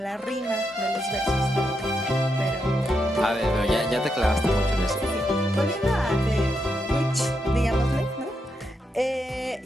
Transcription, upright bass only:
0, 0, Header, 1, 2, 480
1, 0, Start_track
1, 0, Key_signature, 0, "major"
1, 0, Tempo, 538600
1, 1124, Time_signature, 6, 3, 24, 8
1, 7773, End_track
2, 0, Start_track
2, 0, Title_t, "Upright bass"
2, 0, Program_c, 0, 32
2, 1137, Note_on_c, 0, 36, 67
2, 1452, Note_off_c, 0, 36, 0
2, 1623, Note_on_c, 0, 43, 59
2, 1770, Note_off_c, 0, 43, 0
2, 1857, Note_on_c, 0, 48, 69
2, 2170, Note_off_c, 0, 48, 0
2, 2342, Note_on_c, 0, 36, 68
2, 2488, Note_off_c, 0, 36, 0
2, 2580, Note_on_c, 0, 38, 68
2, 2889, Note_off_c, 0, 38, 0
2, 3056, Note_on_c, 0, 33, 71
2, 3202, Note_off_c, 0, 33, 0
2, 3286, Note_on_c, 0, 50, 72
2, 3599, Note_off_c, 0, 50, 0
2, 3768, Note_on_c, 0, 38, 80
2, 3915, Note_off_c, 0, 38, 0
2, 3991, Note_on_c, 0, 31, 75
2, 4307, Note_off_c, 0, 31, 0
2, 4480, Note_on_c, 0, 38, 61
2, 4628, Note_off_c, 0, 38, 0
2, 4707, Note_on_c, 0, 43, 70
2, 5024, Note_off_c, 0, 43, 0
2, 5198, Note_on_c, 0, 35, 81
2, 5347, Note_off_c, 0, 35, 0
2, 5427, Note_on_c, 0, 36, 75
2, 5747, Note_off_c, 0, 36, 0
2, 5925, Note_on_c, 0, 43, 57
2, 6075, Note_off_c, 0, 43, 0
2, 6153, Note_on_c, 0, 48, 64
2, 6475, Note_off_c, 0, 48, 0
2, 6656, Note_on_c, 0, 36, 76
2, 6805, Note_off_c, 0, 36, 0
2, 6884, Note_on_c, 0, 36, 69
2, 7125, Note_off_c, 0, 36, 0
2, 7773, End_track
0, 0, End_of_file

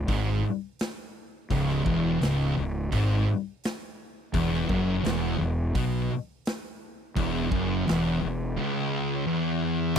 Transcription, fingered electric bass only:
0, 0, Header, 1, 2, 480
1, 0, Start_track
1, 0, Tempo, 706714
1, 1021, Time_signature, 4, 2, 24, 8
1, 6778, End_track
2, 0, Start_track
2, 0, Title_t, "Fingered electric bass"
2, 0, Program_c, 0, 33
2, 59, Note_on_c, 0, 32, 99
2, 282, Note_off_c, 0, 32, 0
2, 1024, Note_on_c, 0, 25, 97
2, 1247, Note_off_c, 0, 25, 0
2, 1264, Note_on_c, 0, 28, 91
2, 1486, Note_off_c, 0, 28, 0
2, 1508, Note_on_c, 0, 25, 88
2, 1729, Note_off_c, 0, 25, 0
2, 1754, Note_on_c, 0, 25, 87
2, 1972, Note_off_c, 0, 25, 0
2, 1987, Note_on_c, 0, 32, 108
2, 2209, Note_off_c, 0, 32, 0
2, 2952, Note_on_c, 0, 28, 91
2, 3172, Note_off_c, 0, 28, 0
2, 3186, Note_on_c, 0, 30, 107
2, 3409, Note_off_c, 0, 30, 0
2, 3428, Note_on_c, 0, 28, 85
2, 3650, Note_off_c, 0, 28, 0
2, 3665, Note_on_c, 0, 28, 88
2, 3889, Note_off_c, 0, 28, 0
2, 3904, Note_on_c, 0, 35, 96
2, 4128, Note_off_c, 0, 35, 0
2, 4866, Note_on_c, 0, 28, 94
2, 5088, Note_off_c, 0, 28, 0
2, 5108, Note_on_c, 0, 30, 86
2, 5329, Note_off_c, 0, 30, 0
2, 5361, Note_on_c, 0, 28, 91
2, 5575, Note_off_c, 0, 28, 0
2, 5596, Note_on_c, 0, 28, 78
2, 5812, Note_off_c, 0, 28, 0
2, 6778, End_track
0, 0, End_of_file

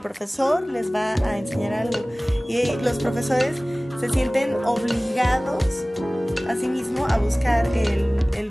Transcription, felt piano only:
0, 0, Header, 1, 2, 480
1, 0, Start_track
1, 0, Tempo, 740741
1, 761, Time_signature, 4, 2, 24, 8
1, 5409, End_track
2, 0, Start_track
2, 0, Title_t, "Felt piano"
2, 0, Program_c, 0, 0
2, 744, Note_on_c, 0, 47, 67
2, 758, Note_on_c, 0, 58, 60
2, 773, Note_on_c, 0, 63, 62
2, 785, Note_on_c, 0, 73, 76
2, 887, Control_c, 0, 64, 127
2, 941, Note_off_c, 0, 47, 0
2, 948, Note_off_c, 0, 58, 0
2, 955, Note_off_c, 0, 63, 0
2, 961, Note_off_c, 0, 73, 0
2, 982, Note_on_c, 0, 47, 56
2, 997, Note_on_c, 0, 46, 56
2, 1010, Note_on_c, 0, 63, 55
2, 1025, Note_on_c, 0, 70, 64
2, 1670, Note_off_c, 0, 47, 0
2, 1677, Note_off_c, 0, 46, 0
2, 1684, Note_off_c, 0, 63, 0
2, 1691, Note_off_c, 0, 70, 0
2, 1703, Note_on_c, 0, 49, 75
2, 1717, Note_on_c, 0, 58, 72
2, 1729, Note_on_c, 0, 65, 66
2, 1731, Control_c, 0, 64, 0
2, 1744, Note_on_c, 0, 73, 83
2, 1829, Control_c, 0, 64, 127
2, 1919, Note_off_c, 0, 49, 0
2, 1926, Note_off_c, 0, 58, 0
2, 1932, Note_off_c, 0, 65, 0
2, 1939, Note_off_c, 0, 73, 0
2, 1942, Note_on_c, 0, 49, 60
2, 1956, Note_on_c, 0, 58, 61
2, 1970, Note_on_c, 0, 65, 58
2, 1983, Note_on_c, 0, 73, 65
2, 2451, Note_off_c, 0, 49, 0
2, 2458, Note_off_c, 0, 58, 0
2, 2465, Note_off_c, 0, 65, 0
2, 2472, Note_off_c, 0, 73, 0
2, 2663, Note_on_c, 0, 56, 64
2, 2677, Note_on_c, 0, 65, 61
2, 2688, Control_c, 0, 64, 0
2, 2691, Note_on_c, 0, 70, 58
2, 2705, Note_on_c, 0, 72, 76
2, 2812, Control_c, 0, 64, 127
2, 2860, Note_off_c, 0, 56, 0
2, 2867, Note_off_c, 0, 65, 0
2, 2874, Note_off_c, 0, 70, 0
2, 2881, Note_off_c, 0, 72, 0
2, 2904, Note_on_c, 0, 56, 57
2, 2917, Note_on_c, 0, 65, 55
2, 2931, Note_on_c, 0, 70, 57
2, 2946, Note_on_c, 0, 72, 65
2, 3384, Note_on_c, 0, 54, 67
2, 3392, Note_off_c, 0, 56, 0
2, 3398, Note_on_c, 0, 61, 65
2, 3399, Note_off_c, 0, 65, 0
2, 3406, Note_off_c, 0, 70, 0
2, 3410, Control_c, 0, 64, 0
2, 3411, Note_on_c, 0, 64, 64
2, 3413, Note_off_c, 0, 72, 0
2, 3425, Note_on_c, 0, 70, 79
2, 3538, Control_c, 0, 64, 127
2, 3806, Note_off_c, 0, 54, 0
2, 3813, Note_off_c, 0, 61, 0
2, 3820, Note_off_c, 0, 64, 0
2, 3827, Note_off_c, 0, 70, 0
2, 3861, Note_on_c, 0, 54, 66
2, 3876, Note_on_c, 0, 61, 57
2, 3890, Note_on_c, 0, 64, 65
2, 3904, Note_on_c, 0, 68, 74
2, 4371, Note_off_c, 0, 54, 0
2, 4378, Note_off_c, 0, 61, 0
2, 4385, Note_off_c, 0, 64, 0
2, 4392, Note_off_c, 0, 68, 0
2, 4580, Note_on_c, 0, 47, 69
2, 4595, Note_on_c, 0, 58, 57
2, 4608, Control_c, 0, 64, 0
2, 4610, Note_on_c, 0, 63, 59
2, 4623, Note_on_c, 0, 73, 78
2, 4737, Control_c, 0, 64, 127
2, 4779, Note_off_c, 0, 47, 0
2, 4786, Note_off_c, 0, 58, 0
2, 4793, Note_off_c, 0, 63, 0
2, 4800, Note_off_c, 0, 73, 0
2, 4823, Note_on_c, 0, 47, 62
2, 4838, Note_on_c, 0, 58, 58
2, 4852, Note_on_c, 0, 63, 62
2, 4865, Note_on_c, 0, 64, 55
2, 4908, Note_off_c, 0, 64, 0
2, 4909, Note_on_c, 0, 65, 71
2, 5409, Note_off_c, 0, 47, 0
2, 5409, Note_off_c, 0, 58, 0
2, 5409, Note_off_c, 0, 63, 0
2, 5409, Note_off_c, 0, 65, 0
2, 5409, End_track
0, 0, End_of_file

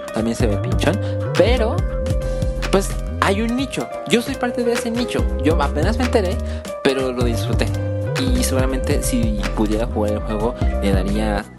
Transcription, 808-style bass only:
0, 0, Header, 1, 2, 480
1, 0, Start_track
1, 0, Tempo, 425532
1, 94, Time_signature, 4, 2, 24, 8
1, 12845, End_track
2, 0, Start_track
2, 0, Title_t, "808-style bass"
2, 0, Program_c, 0, 38
2, 452, Note_on_c, 0, 43, 104
2, 692, Note_on_c, 0, 48, 98
2, 709, Note_off_c, 0, 43, 0
2, 807, Note_off_c, 0, 48, 0
2, 812, Note_on_c, 0, 43, 108
2, 1412, Note_on_c, 0, 51, 100
2, 1428, Note_off_c, 0, 43, 0
2, 1532, Note_on_c, 0, 43, 96
2, 1549, Note_off_c, 0, 51, 0
2, 1646, Note_off_c, 0, 43, 0
2, 1652, Note_on_c, 0, 36, 107
2, 1894, Note_on_c, 0, 43, 92
2, 1911, Note_off_c, 0, 36, 0
2, 2008, Note_off_c, 0, 43, 0
2, 2013, Note_on_c, 0, 29, 104
2, 2253, Note_on_c, 0, 41, 100
2, 2270, Note_off_c, 0, 29, 0
2, 2367, Note_off_c, 0, 41, 0
2, 2373, Note_on_c, 0, 29, 99
2, 2719, Note_off_c, 0, 29, 0
2, 2734, Note_on_c, 0, 29, 109
2, 3453, Note_on_c, 0, 41, 98
2, 3470, Note_off_c, 0, 29, 0
2, 3812, Note_on_c, 0, 29, 95
2, 3829, Note_off_c, 0, 41, 0
2, 3927, Note_off_c, 0, 29, 0
2, 5854, Note_on_c, 0, 36, 103
2, 6093, Note_on_c, 0, 43, 97
2, 6110, Note_off_c, 0, 36, 0
2, 6207, Note_off_c, 0, 43, 0
2, 6213, Note_on_c, 0, 36, 102
2, 6454, Note_on_c, 0, 39, 97
2, 6471, Note_off_c, 0, 36, 0
2, 6568, Note_off_c, 0, 39, 0
2, 6573, Note_on_c, 0, 39, 106
2, 7173, Note_on_c, 0, 38, 98
2, 7190, Note_off_c, 0, 39, 0
2, 7294, Note_on_c, 0, 39, 100
2, 7311, Note_off_c, 0, 38, 0
2, 7407, Note_off_c, 0, 39, 0
2, 8134, Note_on_c, 0, 43, 105
2, 8373, Note_on_c, 0, 48, 98
2, 8390, Note_off_c, 0, 43, 0
2, 8487, Note_off_c, 0, 48, 0
2, 8493, Note_on_c, 0, 43, 106
2, 9093, Note_on_c, 0, 51, 102
2, 9110, Note_off_c, 0, 43, 0
2, 9212, Note_on_c, 0, 43, 95
2, 9229, Note_off_c, 0, 51, 0
2, 9327, Note_off_c, 0, 43, 0
2, 9333, Note_on_c, 0, 36, 102
2, 9573, Note_on_c, 0, 43, 100
2, 9589, Note_off_c, 0, 36, 0
2, 9687, Note_off_c, 0, 43, 0
2, 9693, Note_on_c, 0, 29, 108
2, 9933, Note_on_c, 0, 41, 100
2, 9950, Note_off_c, 0, 29, 0
2, 10047, Note_off_c, 0, 41, 0
2, 10054, Note_on_c, 0, 29, 97
2, 10399, Note_off_c, 0, 29, 0
2, 10412, Note_on_c, 0, 29, 106
2, 11135, Note_on_c, 0, 41, 94
2, 11152, Note_off_c, 0, 29, 0
2, 11493, Note_on_c, 0, 29, 94
2, 11510, Note_off_c, 0, 41, 0
2, 11835, Note_off_c, 0, 29, 0
2, 11973, Note_on_c, 0, 36, 101
2, 12319, Note_off_c, 0, 36, 0
2, 12333, Note_on_c, 0, 32, 108
2, 12845, Note_off_c, 0, 32, 0
2, 12845, End_track
0, 0, End_of_file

